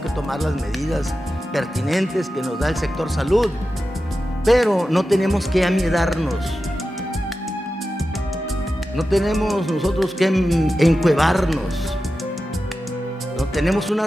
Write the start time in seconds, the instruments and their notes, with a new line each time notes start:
Already playing: synth texture F5
0.04 analog synth bass G#1, felt piano F3 D#4, analog synth pad F5 D#6, kick, shaker
0.08 felt piano G#5
0.24 kalimba G3, muted conga
0.40 analog synth bass D#2, kalimba B3, shaker
0.58 analog synth bass G#1, kick, shaker
0.74 kalimba C4, finger snap, muted conga, shaker
0.93 high conga
1.06 felt piano F3 D#4 G#5, kalimba B3, kick, shaker
1.26 analog synth bass D#2, high conga, shaker
1.40 kalimba G3, shaker
1.59 muted conga
1.75 analog synth bass G#2, high conga, shaker
1.92 kalimba G3, finger snap, shaker
2.08 kalimba B3, muted conga, shaker
2.42 kalimba C4, shaker
2.60 analog synth bass C2, high conga, low conga, shaker
2.74 analog synth bass G#1, felt piano F3 D#4 C6, kalimba B3, analog synth pad G5, kick, shaker
2.95 muted conga
3.09 analog synth bass D#2, kalimba G3, shaker
3.27 analog synth bass G#1, kick, shaker
3.43 finger snap, muted conga, shaker
3.61 kalimba G3, high conga
3.75 felt piano D#3 F3 B4, kalimba B3, kick, shaker
3.95 analog synth bass D#2, high conga, low conga, shaker
4.10 analog synth bass D#1, kalimba C4, muted conga, high conga, shaker
4.44 analog synth bass G#1, kalimba B3, shaker
4.62 kalimba D4, finger snap, muted conga, shaker
4.79 kalimba D4, shaker
4.96 kalimba C4, high conga
5.12 kalimba G3, soft synth lead C5, low conga, shaker
5.29 analog synth bass D#2, kalimba D4, muted conga, shaker
5.44 analog synth bass C2, felt piano G3 C4 D#4, kalimba G3, analog synth pad G3 D#4, soft synth lead D#5, kick, closed hi-hat, shaker
5.63 closed hi-hat, muted conga
5.78 analog synth bass G1, shaker
5.97 analog synth bass C2, kalimba G3, kick, shaker
6.13 kalimba B3, soft synth lead F5, finger snap, closed hi-hat, muted conga, shaker
6.31 closed hi-hat, high conga
6.44 felt piano G3, kalimba C4, kick, shaker
6.49 felt piano D#4
6.64 analog synth bass G1, closed hi-hat, high conga, low conga, shaker
6.80 kalimba B3, soft synth lead G5, closed hi-hat, shaker
6.98 closed hi-hat, muted conga
7.14 analog synth bass G1, kalimba G3, soft synth lead G#5, kick, high conga, shaker
7.22 soft synth lead G5
7.30 soft synth lead G#5, finger snap, closed hi-hat, shaker
7.47 closed hi-hat, muted conga, shaker
7.66 kalimba G3
7.81 kalimba B3, soft synth lead G5, shaker
8.00 analog synth bass D#2, closed hi-hat, high conga, low conga, shaker
8.14 analog synth bass C2, felt piano G3 G4, kalimba C4, soft synth lead D#5, kick, closed hi-hat, shaker
8.33 closed hi-hat, muted conga
8.48 analog synth bass G1, kalimba B3, shaker
8.67 analog synth bass C2, kick, shaker
8.82 kalimba G3, finger snap, closed hi-hat, muted conga, shaker
9.01 closed hi-hat, high conga
9.10 soft synth lead D#5
9.15 felt piano G3, soft synth lead D5, kick, shaker
9.19 felt piano F4
9.33 analog synth bass G1, kalimba G3, closed hi-hat, high conga, shaker
9.50 kalimba B3, soft synth lead C5, closed hi-hat, muted conga, high conga, shaker
9.68 closed hi-hat
9.83 analog synth bass G1, kalimba C4, kick, shaker
10.01 finger snap, closed hi-hat, muted conga, shaker
10.17 kalimba B3, closed hi-hat, shaker
10.35 kick, high conga
10.51 analog synth bass C2, kalimba G3, soft synth lead G5, low conga, shaker
10.69 closed hi-hat, muted conga, shaker
10.83 analog synth bass G1, analog synth pad B2 G4 F5, felt piano D3 G3 B3 F4 G#5, soft synth lead D#5, kick, closed hi-hat, shaker
11.02 kalimba G3, closed hi-hat, muted conga
11.18 analog synth bass D2, kalimba B3, shaker
11.37 analog synth bass G1, kick, shaker
11.52 kalimba B3, soft synth lead D5, finger snap, closed hi-hat, muted conga, shaker
11.70 closed hi-hat, high conga
11.84 felt piano B2 G3 D4 F4, kalimba B3, kick, shaker
11.88 felt piano G#5
12.04 analog synth bass D2, closed hi-hat, high conga, low conga, shaker
12.19 kalimba G3, soft synth lead C5, closed hi-hat, shaker
12.38 closed hi-hat, muted conga
12.53 analog synth bass G2, soft synth lead B4, kick, high conga, shaker
12.71 kalimba G3, finger snap, closed hi-hat, shaker
12.87 kalimba B3, closed hi-hat, muted conga, shaker
13.20 kalimba B2, soft synth lead C5, shaker
13.38 analog synth bass B1, closed hi-hat, high conga, low conga, shaker
13.53 analog synth bass G1, felt piano G3 B3 D4 F4, kalimba B3, soft synth lead D5, kick, closed hi-hat, shaker
13.57 felt piano D5
13.72 closed hi-hat, muted conga